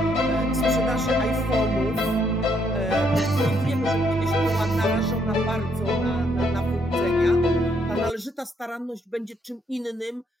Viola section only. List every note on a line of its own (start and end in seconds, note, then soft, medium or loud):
0.17 0.25 C5 medium
0.64 0.72 C5 soft
1.08 1.16 C5 soft
1.52 1.60 C5 soft
1.97 2.05 C5 soft
2.43 2.51 C5 soft
2.91 2.99 B4 medium
3.39 3.47 B4 soft
3.85 3.93 B4 soft
4.34 4.42 B4 soft
4.84 4.92 A4 soft
5.35 5.43 A4 soft
5.87 5.95 A4 soft
6.41 6.49 A4 soft
6.93 7.41 F4 medium
7.45 7.96 E4 soft
7.96 8.10 G#4 medium